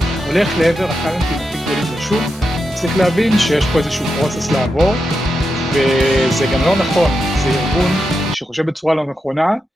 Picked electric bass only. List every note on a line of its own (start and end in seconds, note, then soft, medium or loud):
0.01 0.13 E1 medium
0.15 0.28 E1 medium
0.30 0.43 B1 medium
0.46 0.58 E1 medium
0.61 0.73 E1 medium
0.77 0.89 E1 medium
0.91 1.03 E1 medium
1.08 1.19 E1 medium
1.22 1.33 D2 medium
1.36 1.48 D2 medium
1.51 1.63 D2 medium
1.67 1.79 D2 medium
1.81 1.93 D2 medium
1.97 2.09 D2 medium
2.12 2.24 D2 medium
2.28 2.39 D2 medium
2.42 2.54 E1 medium
2.57 2.69 E1 medium
2.72 2.84 B1 medium
2.87 2.99 E1 medium
3.02 3.13 E1 medium
3.17 3.29 E1 medium
3.32 3.44 E1 medium
3.48 3.59 E1 medium
3.62 3.74 E1 medium
3.76 3.88 E1 medium
3.91 4.03 E1 medium
4.06 4.18 E1 medium
4.21 4.33 E1 medium
4.36 4.48 E1 medium
4.51 4.63 E1 medium
4.66 4.78 E1 medium
4.81 4.92 E1 medium
4.96 5.07 E1 medium
5.10 5.22 E1 medium
5.26 5.37 E1 medium
5.40 5.52 E2 loud
5.56 5.67 E1 medium
5.70 5.82 E1 medium
5.85 5.97 E1 medium
6.01 6.14 A1 medium
6.16 6.29 A1 medium
6.31 6.44 A1 medium
6.46 6.59 A1 medium
6.60 6.86 E2 loud
6.91 7.04 A1 loud
7.06 7.18 G1 medium
7.20 7.33 G1 medium
7.36 7.48 G1 medium
7.50 7.63 G1 medium
7.64 7.78 G1 medium
7.80 8.06 D2 loud
8.10 8.23 G1 loud
8.25 8.34 E1 loud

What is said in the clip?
הולך לעבר הטאלנטים הכי גדולים בשוק, אתה צריך להבין שיש פה איזשהו פרוסס לעבור, וזה גם לא נכון, זה ארגון שחושב בצורה לא נכונה,